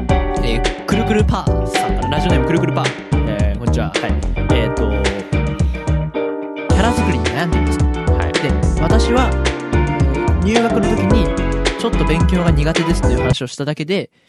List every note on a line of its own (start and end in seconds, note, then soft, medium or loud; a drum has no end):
0.09 0.31 E1 medium
0.09 1.44 D4 medium
0.09 1.44 F#4 medium
0.09 0.35 G4 medium
0.09 1.45 G4 medium
0.09 1.45 C#5 medium
0.09 0.35 D5 medium
0.09 0.36 F#5 loud
0.09 kick loud
0.09 closed hi-hat medium
0.09 muted conga soft
0.36 0.69 E1 loud
0.36 muted clean electric guitar stroke soft
0.36 closed hi-hat medium
0.36 high conga medium
0.52 0.63 G4 soft
0.52 0.63 D5 soft
0.52 0.63 F#5 medium
0.65 muted clean electric guitar stroke soft
0.65 snare medium
0.65 clap medium
0.65 closed hi-hat medium
0.65 muted conga soft
0.78 muted clean electric guitar stroke medium
0.78 muted conga soft
0.92 1.13 G1 medium
0.92 1.07 G4 medium
0.92 1.06 D5 medium
0.92 1.05 F#5 medium
0.92 closed hi-hat medium
0.92 high conga medium
0.92 low conga medium
1.06 1.18 G4 medium
1.06 1.18 D5 medium
1.06 1.17 F#5 medium
1.06 high conga medium
1.19 muted clean electric guitar stroke soft
1.19 kick loud
1.19 closed hi-hat medium
1.19 low conga medium
1.34 muted clean electric guitar stroke soft
1.34 muted conga soft
1.47 1.68 A1 medium
1.47 2.27 D4 medium
1.47 2.30 F#4 medium
1.47 2.29 G4 soft
1.47 2.30 B4 medium
1.47 1.73 D5 medium
1.47 kick medium
1.47 closed hi-hat medium
1.62 muted clean electric guitar stroke medium
1.74 1.90 G4 medium
1.74 1.89 D5 medium
1.74 2.00 F#5 medium
1.74 1.88 F#5 medium
1.74 snare loud
1.74 clap medium
1.74 closed hi-hat medium
1.74 muted conga soft
1.89 1.99 G1 loud
1.89 muted clean electric guitar stroke soft
1.89 muted conga soft
1.89 high conga medium
2.02 2.13 F#1 medium
2.02 2.28 A5 medium
2.02 muted clean electric guitar stroke soft
2.02 closed hi-hat medium
2.16 2.27 G1 medium
2.16 2.28 G4 medium
2.16 2.28 D5 medium
2.16 2.28 F#5 medium
2.29 2.51 C2 medium
2.29 4.45 D4 medium
2.29 2.55 D#4 medium
2.29 4.46 D#4 medium
2.29 4.46 G4 medium
2.29 2.55 A#4 medium
2.29 4.46 A#4 medium
2.29 2.56 D5 medium
2.29 kick loud
2.29 closed hi-hat medium
2.44 muted conga soft
2.57 2.89 C2 loud
2.57 muted clean electric guitar stroke soft
2.57 closed hi-hat medium
2.57 high conga medium
2.71 2.83 D#4 soft
2.71 2.83 A#4 soft
2.71 2.83 D5 soft
2.84 muted clean electric guitar stroke soft
2.84 snare medium
2.84 clap medium
2.84 closed hi-hat medium
2.84 muted conga soft
2.99 muted clean electric guitar stroke soft
2.99 muted conga soft
3.12 3.34 D2 medium
3.12 3.27 D#4 medium
3.12 3.26 A#4 medium
3.12 3.25 D5 medium
3.12 kick loud
3.12 closed hi-hat medium
3.12 high conga medium
3.12 low conga medium
3.26 3.38 D#4 medium
3.26 3.38 A#4 medium
3.26 3.38 D5 medium
3.26 high conga medium
3.39 muted clean electric guitar stroke soft
3.39 kick loud
3.39 closed hi-hat medium
3.39 muted conga soft
3.39 low conga medium
3.54 muted clean electric guitar stroke soft
3.54 muted conga soft
3.67 3.88 D#2 medium
3.67 kick medium
3.67 closed hi-hat medium
3.81 muted clean electric guitar stroke soft
3.94 4.10 D#4 medium
3.94 4.09 A#4 medium
3.94 4.08 D5 medium
3.94 snare loud
3.94 clap medium
3.94 closed hi-hat medium
3.94 muted conga soft
4.09 4.19 D2 medium
4.09 muted clean electric guitar stroke medium
4.09 muted conga soft
4.09 high conga medium
4.22 4.34 F1 loud
4.22 muted clean electric guitar stroke soft
4.22 closed hi-hat medium
4.36 4.47 G1 loud
4.36 4.48 D#4 medium
4.36 4.48 A#4 medium
4.36 4.48 D5 medium
4.49 4.71 C2 loud
4.49 6.11 D4 medium
4.49 4.75 D#4 medium
4.49 6.11 D#4 medium
4.49 6.12 G4 medium
4.49 4.76 A#4 medium
4.49 6.12 A#4 medium
4.49 4.76 D5 loud
4.49 kick loud
4.49 closed hi-hat loud
4.64 muted conga soft
4.77 5.09 C2 loud
4.77 muted clean electric guitar stroke soft
4.77 closed hi-hat medium
4.77 high conga medium
4.91 5.04 D#4 soft
4.91 5.03 A#4 medium
4.91 5.03 D5 medium
5.05 muted clean electric guitar stroke soft
5.05 snare medium
5.05 clap medium
5.05 closed hi-hat medium
5.05 muted conga soft
5.19 muted clean electric guitar stroke medium
5.19 closed hi-hat soft
5.19 muted conga soft
5.32 5.54 D2 medium
5.32 5.47 D#4 medium
5.32 5.46 A#4 medium
5.32 5.45 D5 loud
5.32 kick medium
5.32 closed hi-hat medium
5.32 high conga medium
5.32 low conga medium
5.46 5.58 D#4 medium
5.46 5.58 A#4 medium
5.46 5.58 D5 medium
5.46 closed hi-hat soft
5.46 high conga medium
5.59 muted clean electric guitar stroke soft
5.59 kick loud
5.59 closed hi-hat medium
5.59 low conga medium
5.74 5.86 D#4 medium
5.74 5.87 A#4 medium
5.74 5.88 D5 medium
5.74 muted conga soft
5.87 6.08 D#2 medium
5.87 6.00 D#4 medium
5.87 6.00 A#4 medium
5.87 6.01 D5 medium
5.87 kick medium
5.87 closed hi-hat medium
6.02 muted clean electric guitar stroke soft
6.14 6.68 D4 medium
6.14 6.30 D#4 medium
6.14 6.70 D#4 medium
6.14 6.70 G4 medium
6.14 6.29 A#4 medium
6.14 6.70 A#4 medium
6.14 6.28 D5 medium
6.29 muted clean electric guitar stroke soft
6.42 muted clean electric guitar stroke soft
6.56 6.69 D#4 medium
6.56 6.68 A#4 medium
6.56 6.68 D5 medium
6.69 6.91 E2 loud
6.69 8.88 E3 medium
6.69 8.04 D4 medium
6.69 8.88 D4 medium
6.69 8.05 F#4 medium
6.69 8.88 F#4 medium
6.69 8.05 A4 medium
6.69 8.88 A4 medium
6.69 8.05 B4 medium
6.69 muted clean electric guitar stroke medium
6.69 kick loud
6.69 closed hi-hat medium
6.69 crash medium
6.84 6.95 D4 medium
6.84 6.97 F#4 medium
6.84 6.97 B4 medium
6.84 closed hi-hat medium
6.84 muted conga soft
6.97 7.29 E2 loud
6.97 7.10 D4 medium
6.97 7.10 F#4 medium
6.97 7.10 B4 medium
6.97 closed hi-hat medium
6.97 high conga medium
7.11 muted clean electric guitar stroke soft
7.11 closed hi-hat medium
7.25 muted clean electric guitar stroke soft
7.25 snare medium
7.25 clap medium
7.25 closed hi-hat medium
7.39 muted clean electric guitar stroke soft
7.39 closed hi-hat soft
7.52 7.73 D2 medium
7.52 7.67 D4 medium
7.52 7.67 F#4 medium
7.52 7.65 A4 medium
7.52 closed hi-hat medium
7.52 high conga medium
7.52 low conga medium
7.67 7.79 D4 medium
7.67 7.79 F#4 medium
7.67 7.78 A4 medium
7.67 closed hi-hat soft
7.67 high conga medium
7.80 muted clean electric guitar stroke soft
7.80 kick loud
7.80 closed hi-hat medium
7.80 muted conga soft
7.80 low conga medium
7.94 8.06 D4 medium
7.94 8.07 F#4 medium
7.94 8.08 A4 medium
7.94 closed hi-hat soft
8.07 8.28 E2 medium
8.07 8.88 D4 medium
8.07 8.90 F#4 soft
8.07 8.90 A4 medium
8.07 8.90 B4 medium
8.07 muted clean electric guitar stroke soft
8.07 kick medium
8.07 closed hi-hat medium
8.22 muted clean electric guitar stroke soft
8.22 closed hi-hat medium
8.35 8.51 D4 medium
8.35 8.49 F#4 medium
8.35 8.48 A4 medium
8.35 snare loud
8.35 clap loud
8.35 closed hi-hat loud
8.35 muted conga soft
8.49 8.59 D2 loud
8.49 muted clean electric guitar stroke soft
8.49 closed hi-hat medium
8.49 muted conga soft
8.49 high conga medium
8.62 8.74 F#1 loud
8.62 muted clean electric guitar stroke medium
8.62 kick medium
8.62 open hi-hat medium
8.62 low conga medium
8.77 8.87 G1 medium
8.77 8.89 D4 medium
8.77 8.89 F#4 medium
8.77 8.88 A4 medium
8.77 closed hi-hat medium
8.90 9.11 C2 medium
8.90 11.08 C3 medium
8.90 11.08 A#3 medium
8.90 11.06 D4 medium
8.90 11.08 D4 medium
8.90 10.25 F4 medium
8.90 11.08 F4 medium
8.90 10.25 G4 medium
8.90 10.26 A#4 medium
8.90 muted clean electric guitar stroke soft
8.90 kick loud
8.90 closed hi-hat loud
8.90 muted conga soft
9.04 9.16 D4 medium
9.04 9.17 F4 medium
9.04 9.17 C5 medium
9.04 closed hi-hat medium
9.04 muted conga soft
9.17 9.50 C2 loud
9.17 9.30 D4 medium
9.17 9.30 F4 medium
9.17 9.31 C5 medium
9.17 closed hi-hat medium
9.17 high conga medium
9.31 muted clean electric guitar stroke soft
9.31 closed hi-hat medium
9.44 muted clean electric guitar stroke soft
9.44 snare loud
9.44 clap medium
9.44 closed hi-hat medium
9.44 muted conga soft
9.59 muted clean electric guitar stroke medium
9.59 closed hi-hat medium
9.72 9.94 D2 medium
9.72 9.87 D4 medium
9.72 9.86 F4 medium
9.72 9.85 A#4 medium
9.72 kick loud
9.72 closed hi-hat medium
9.72 high conga medium
9.72 low conga medium
9.86 9.99 D4 medium
9.86 9.98 F4 medium
9.86 9.98 A#4 medium
9.86 closed hi-hat soft
9.86 high conga medium
10.00 muted clean electric guitar stroke soft
10.00 kick loud
10.00 closed hi-hat medium
10.00 muted conga soft
10.00 low conga medium
10.14 10.26 D4 medium
10.14 10.27 F4 medium
10.14 10.27 A#4 medium
10.14 closed hi-hat soft
10.14 muted conga soft
10.27 10.49 E2 medium
10.27 muted clean electric guitar stroke soft
10.27 kick medium
10.27 closed hi-hat medium
10.42 muted clean electric guitar stroke soft
10.42 closed hi-hat soft
10.55 10.70 A4 medium
10.55 10.69 F5 medium
10.55 muted clean electric guitar stroke soft
10.55 snare loud
10.55 clap medium
10.55 closed hi-hat loud
10.55 muted conga soft
10.69 10.80 D2 loud
10.69 10.97 G4 medium
10.69 10.96 E5 medium
10.69 muted clean electric guitar stroke medium
10.69 closed hi-hat medium
10.69 muted conga soft
10.69 high conga medium
10.82 10.94 F1 loud
10.82 10.97 D4 medium
10.82 10.96 F4 loud
10.82 10.95 A#4 loud
10.82 open hi-hat medium
10.82 low conga medium
10.97 11.07 G1 medium
10.97 11.09 D4 medium
10.97 11.09 F4 medium
10.97 11.24 F4 medium
10.97 11.08 A#4 medium
10.97 11.24 D5 medium
10.97 closed hi-hat medium
11.10 11.31 F#1 loud
11.10 13.01 F#3 medium
11.10 12.99 C#4 medium
11.10 12.99 E4 medium
11.10 13.01 E4 medium
11.10 13.01 G#4 medium
11.10 12.99 G#4 medium
11.10 13.01 B4 medium
11.10 13.00 B4 medium
11.10 muted clean electric guitar stroke soft
11.10 kick loud
11.10 closed hi-hat medium
11.10 muted conga soft
11.24 11.36 E4 medium
11.24 11.37 G#4 medium
11.24 11.38 C#5 medium
11.24 closed hi-hat medium
11.24 muted conga soft
11.37 11.70 F#1 loud
11.37 11.50 E4 medium
11.37 11.51 G#4 medium
11.37 11.51 C#5 medium
11.37 closed hi-hat medium
11.37 high conga medium
11.52 muted clean electric guitar stroke soft
11.52 closed hi-hat medium
11.65 muted clean electric guitar stroke soft
11.65 snare loud
11.65 clap medium
11.65 closed hi-hat medium
11.80 muted clean electric guitar stroke soft
11.80 closed hi-hat medium
11.80 muted conga soft
11.93 12.14 G1 loud
11.93 12.08 E4 medium
11.93 12.07 G#4 loud
11.93 12.06 B4 loud
11.93 closed hi-hat medium
11.93 high conga medium
11.93 low conga medium
12.07 12.19 E4 medium
12.07 12.19 G#4 medium
12.07 12.18 B4 medium
12.07 closed hi-hat soft
12.07 high conga soft
12.20 muted clean electric guitar stroke soft
12.20 kick loud
12.20 closed hi-hat medium
12.20 low conga medium
12.35 12.47 E4 medium
12.35 12.47 G#4 medium
12.35 12.48 B4 medium
12.35 closed hi-hat soft
12.35 muted conga soft
12.48 12.69 A1 medium
12.48 muted clean electric guitar stroke medium
12.48 kick medium
12.48 closed hi-hat medium
12.62 muted clean electric guitar stroke soft
12.62 closed hi-hat soft
12.75 12.91 E4 medium
12.75 12.90 G#4 medium
12.75 12.89 B4 loud
12.75 snare loud
12.75 clap medium
12.75 closed hi-hat loud
12.90 13.00 G1 medium
12.90 muted clean electric guitar stroke soft
12.90 closed hi-hat medium
12.90 muted conga soft
12.90 high conga medium
13.02 13.14 A1 loud
13.02 13.33 A3 medium
13.02 13.33 D4 medium
13.02 13.33 E4 medium
13.02 13.33 G4 medium
13.02 13.33 B4 medium
13.02 muted clean electric guitar stroke medium
13.02 kick medium
13.02 open hi-hat medium
13.02 low conga medium
13.17 13.28 E1 medium
13.17 13.29 D4 medium
13.17 13.29 G4 medium
13.17 13.29 B4 medium
13.17 closed hi-hat medium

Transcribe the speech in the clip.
えーくるくるパーさんからラジオネームくるくるパー、えーこんにちは。はい。えっ、とキャラ作りに悩んでいますと。はい。で私は、えー入学の時にちょっと勉強が苦手ですという話をしただけで